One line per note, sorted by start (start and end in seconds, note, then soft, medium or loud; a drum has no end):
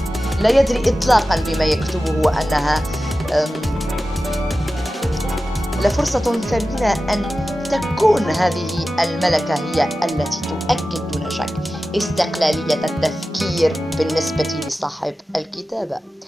0.00 0.13 E1 medium
0.00 0.83 F#3 medium
0.00 6.38 A3 medium
0.00 0.86 C#4 medium
0.00 0.85 E4 medium
0.00 0.87 A4 medium
0.00 0.82 F#5 medium
0.00 0.83 C#6 medium
0.06 shaker medium
0.14 0.34 B1 medium
0.14 snare soft
0.14 closed hi-hat medium
0.14 open hi-hat medium
0.14 shaker soft
0.23 snare soft
0.23 shaker soft
0.32 0.83 E1 medium
0.32 kick loud
0.32 snare soft
0.32 closed hi-hat medium
0.32 shaker soft
0.40 snare soft
0.40 high conga medium
0.49 snare loud
0.49 closed hi-hat medium
0.49 shaker soft
0.58 kick medium
0.67 closed hi-hat medium
0.76 snare soft
0.83 1.00 F#1 loud
0.83 1.07 F#3 medium
0.83 1.08 A3 medium
0.83 1.09 E4 medium
0.83 1.09 G#4 medium
0.83 2.22 G#5 medium
0.83 2.22 E6 medium
0.83 kick loud
0.83 closed hi-hat medium
0.83 shaker soft
0.93 high conga medium
1.02 1.53 F#1 medium
1.02 closed hi-hat medium
1.08 2.20 F#3 medium
1.08 2.21 A3 medium
1.08 2.22 E4 medium
1.08 shaker medium
1.13 2.23 G#4 medium
1.19 snare loud
1.19 closed hi-hat medium
1.19 shaker soft
1.28 snare soft
1.37 kick medium
1.37 closed hi-hat medium
1.37 high conga medium
1.45 snare medium
1.45 shaker medium
1.54 1.70 F#1 medium
1.54 closed hi-hat medium
1.54 shaker soft
1.71 2.23 C#2 medium
1.71 kick loud
1.71 closed hi-hat medium
1.80 snare medium
1.80 high conga medium
1.88 snare loud
1.88 closed hi-hat medium
1.88 shaker soft
2.06 snare soft
2.06 closed hi-hat medium
2.22 2.40 F#1 loud
2.22 2.46 E3 medium
2.22 2.48 B3 medium
2.22 2.48 C#4 medium
2.22 2.49 A4 medium
2.22 3.62 E5 medium
2.22 3.62 C#6 medium
2.22 kick loud
2.22 closed hi-hat medium
2.22 shaker soft
2.33 snare medium
2.33 high conga medium
2.40 2.92 F#1 medium
2.40 closed hi-hat medium
2.47 3.60 E3 medium
2.47 3.61 B3 medium
2.47 3.62 C#4 medium
2.47 shaker medium
2.53 3.63 A4 medium
2.58 snare loud
2.58 closed hi-hat medium
2.58 shaker soft
2.68 snare soft
2.76 kick medium
2.76 closed hi-hat medium
2.76 high conga medium
2.85 shaker medium
2.93 3.27 C#2 medium
2.93 snare soft
2.93 closed hi-hat medium
2.93 open hi-hat medium
2.93 shaker soft
3.02 snare soft
3.11 kick loud
3.11 snare soft
3.11 closed hi-hat medium
3.20 snare soft
3.20 high conga medium
3.28 3.36 C#2 medium
3.28 snare loud
3.28 closed hi-hat medium
3.28 shaker medium
3.46 closed hi-hat medium
3.55 snare soft
3.62 3.79 E1 loud
3.62 3.86 F#3 medium
3.62 3.87 D4 medium
3.62 3.88 E4 medium
3.62 3.88 A4 medium
3.62 6.40 F#5 medium
3.62 4.84 D6 medium
3.62 kick loud
3.62 closed hi-hat medium
3.62 closed hi-hat loud
3.62 shaker medium
3.72 high conga medium
3.80 4.32 E1 medium
3.80 closed hi-hat medium
3.87 4.83 F#3 medium
3.87 4.84 D4 medium
3.87 4.85 E4 medium
3.87 shaker medium
3.92 4.86 A4 medium
3.99 snare loud
3.99 closed hi-hat medium
3.99 shaker soft
4.07 snare soft
4.16 kick medium
4.16 closed hi-hat medium
4.16 high conga medium
4.24 snare medium
4.24 shaker medium
4.33 4.49 E1 medium
4.33 closed hi-hat medium
4.33 shaker soft
4.51 4.84 B1 medium
4.51 kick loud
4.51 snare medium
4.51 closed hi-hat medium
4.60 snare soft
4.60 high conga medium
4.68 snare loud
4.68 closed hi-hat medium
4.68 shaker medium
4.76 snare loud
4.76 closed hi-hat medium
4.85 6.41 C#6 medium
4.85 snare medium
4.85 snare soft
4.85 closed hi-hat medium
4.94 snare loud
4.94 closed hi-hat medium
5.02 5.19 E1 loud
5.02 5.25 F#3 medium
5.02 5.27 C#4 medium
5.02 5.27 E4 medium
5.02 5.28 A4 medium
5.02 kick loud
5.02 snare loud
5.02 closed hi-hat medium
5.02 shaker soft
5.11 closed hi-hat medium
5.11 high conga medium
5.20 5.71 E1 medium
5.20 closed hi-hat medium
5.20 shaker soft
5.27 5.86 F#3 medium
5.27 5.88 C#4 medium
5.27 5.89 E4 medium
5.27 closed hi-hat medium
5.27 shaker medium
5.32 5.90 A4 medium
5.38 snare loud
5.38 closed hi-hat medium
5.38 shaker soft
5.47 snare soft
5.55 kick medium
5.55 closed hi-hat loud
5.55 closed hi-hat medium
5.55 high conga medium
5.64 shaker medium
5.72 6.06 B1 medium
5.72 snare soft
5.72 closed hi-hat medium
5.72 open hi-hat medium
5.72 shaker soft
5.81 snare soft
5.81 shaker soft
5.88 6.39 F#3 medium
5.88 6.40 C#4 medium
5.88 6.41 E4 medium
5.88 kick loud
5.88 snare loud
5.88 closed hi-hat medium
5.88 shaker soft
5.93 6.42 B4 medium
5.99 snare soft
5.99 high conga medium
6.07 6.16 B1 medium
6.07 snare loud
6.07 closed hi-hat medium
6.07 shaker soft
6.16 kick medium
6.16 snare soft
6.25 closed hi-hat medium
6.34 snare soft
6.34 shaker soft
6.40 7.79 F#3 medium
6.40 6.61 G#3 medium
6.40 7.80 A3 medium
6.40 13.36 A3 medium
6.40 7.81 E4 medium
6.40 7.81 F#4 medium
6.40 7.81 G#4 medium
6.40 7.81 E5 medium
6.40 closed hi-hat medium
6.40 impact medium
6.46 7.82 G#4 medium
6.51 high conga medium
6.60 6.96 A3 medium
6.60 closed hi-hat medium
6.78 closed hi-hat medium
6.94 7.31 B3 medium
6.94 closed hi-hat medium
6.94 high conga medium
7.13 closed hi-hat medium
7.30 7.81 C#4 medium
7.30 closed hi-hat medium
7.38 high conga medium
7.48 closed hi-hat medium
7.65 closed hi-hat medium
7.80 9.18 F#2 medium
7.80 9.20 F#2 medium
7.80 9.19 E3 medium
7.80 7.98 B3 medium
7.80 9.20 B3 medium
7.80 9.20 E4 medium
7.80 9.20 B4 medium
7.80 9.20 C#5 medium
7.80 closed hi-hat medium
7.84 9.20 C#4 medium
7.84 9.21 A4 medium
7.91 high conga medium
7.99 8.18 A3 medium
7.99 closed hi-hat medium
8.16 8.36 C#4 medium
8.16 closed hi-hat medium
8.34 8.69 A3 medium
8.34 closed hi-hat medium
8.34 high conga medium
8.52 closed hi-hat medium
8.69 closed hi-hat medium
8.78 high conga medium
8.86 9.06 B3 medium
8.86 closed hi-hat medium
9.04 9.23 C#4 medium
9.04 closed hi-hat medium
9.19 10.40 F#3 medium
9.19 10.41 D4 medium
9.19 9.56 D4 loud
9.19 10.42 E4 medium
9.19 13.36 F#4 medium
9.19 10.42 D5 medium
9.19 closed hi-hat medium
9.24 10.43 A4 medium
9.29 high conga medium
9.39 closed hi-hat medium
9.56 10.22 B3 medium
9.56 closed hi-hat medium
9.74 closed hi-hat medium
9.74 high conga medium
9.91 closed hi-hat medium
10.09 closed hi-hat medium
10.17 high conga medium
10.26 closed hi-hat medium
10.41 11.97 E2 medium
10.41 14.69 E3 medium
10.41 11.97 F#3 medium
10.41 11.98 C#4 medium
10.41 11.99 E4 medium
10.41 11.99 C#5 medium
10.41 closed hi-hat medium
10.46 12.00 A4 medium
10.61 closed hi-hat medium
10.70 high conga medium
10.78 closed hi-hat medium
10.96 closed hi-hat medium
11.13 closed hi-hat medium
11.13 high conga medium
11.31 closed hi-hat medium
11.48 closed hi-hat medium
11.57 high conga medium
11.65 closed hi-hat medium
11.83 closed hi-hat medium
11.98 13.37 F#3 medium
11.98 12.20 G#3 medium
11.98 13.38 A3 medium
11.98 13.39 E4 medium
11.98 13.39 G#4 medium
11.98 closed hi-hat medium
12.03 13.39 G#4 medium
12.10 high conga medium
12.18 12.55 A3 medium
12.18 closed hi-hat medium
12.35 closed hi-hat medium
12.53 12.88 B3 medium
12.53 closed hi-hat medium
12.53 high conga medium
12.70 closed hi-hat medium
12.88 13.20 C#4 medium
12.88 closed hi-hat medium
12.97 high conga medium
13.05 closed hi-hat medium
13.23 closed hi-hat medium
13.38 14.69 F#2 medium
13.38 14.69 E3 medium
13.38 13.48 B3 medium
13.38 14.69 B3 medium
13.38 14.69 C#4 medium
13.38 14.69 A4 medium
13.38 closed hi-hat medium
13.42 14.69 C#4 medium
13.42 14.69 A4 medium
13.49 high conga medium
13.57 13.77 A3 medium
13.57 closed hi-hat medium
13.75 14.12 C#4 medium
13.75 closed hi-hat medium
13.92 closed hi-hat medium
13.92 high conga medium
14.10 14.64 E4 loud
14.10 closed hi-hat medium
14.27 closed hi-hat medium
14.36 high conga medium
14.45 closed hi-hat medium
14.62 14.69 C#4 medium
14.62 closed hi-hat medium